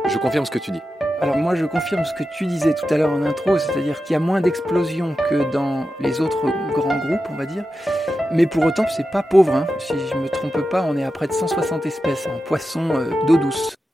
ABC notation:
X:1
M:4/4
L:1/16
Q:1/4=140
K:Cmix
V:1 name="Upright piano"
G2 e6- e d2 c e4 | f2 e6 d2 c2 B2 c2 | d2 c6- c B2 A c4 | d2 c6 B2 A2 G2 A2 |
f2 e6- e d2 c e4 | f2 e6 d2 c2 B2 c2 | c2 B6- B A2 G B4 | c2 c6 B2 A2 G2 A2 |]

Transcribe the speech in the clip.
Je confirme ce que tu dis. Alors moi, je confirme ce que tu disais tout à l'heure en intro, c'est-à-dire qu'il y a moins d'explosions que dans les autres grands groupes, on va dire. Mais pour autant, c'est pas pauvre. Hein. Si je me trompe pas, on est à près de 160 espèces en poissons euh, d'eau douce.